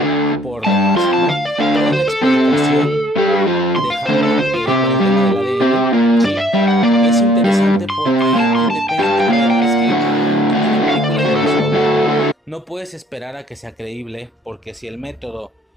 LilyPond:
<<
  \new Staff \with { instrumentName = "Electric slide guitar" } { \time 4/4 \key d \mixolydian \tempo 4 = 97 r4 a''8 c'''16 a''16 f''16 d''16 f''16 d''16 c''16 a'16 a'8~ | a'4. r8 c'''16 f''16 c''16 a'16 c''16 f'16 g'8~ | g'4. r8 d''16 e''8 fis''16 d''8 r8 | r8. c'''16 r16 c'''16 a''16 c'''16 a''16 g''16 a''16 g''16 f''16 g''16 fis''8 |
r4. f''16 d''16 c''16 a'16 a'4. | }
  \new Staff \with { instrumentName = "Overdriven electric guitar" } { \clef bass \time 4/4 \key d \mixolydian <d, d>8 d,8 <g, g>8 <f, f>8 d,8 <d, d>8 d,8 <c c'>8 | <d, d>8 d,8 <g, g>8 <f, f>8 d,8 <d, d>8 d,8 <c c'>8 | <g, g>8 g,8 <c c'>8 <bes, bes>8 g,8 <g, g>8 <bes, bes>4 | <g, g>8 g,8 <c c'>8 <bes, bes>8 g,8 <g, g>8 <bes, bes>4 |
<d, a, d a fis'>4 <d, a, d a fis'>16 <d a fis'>16 <a, d a fis'>8. <d a fis'>16 <a, d a fis'>8 <d, a, d a fis'>8 <a, d a fis'>16 <d a fis'>16 | }
>>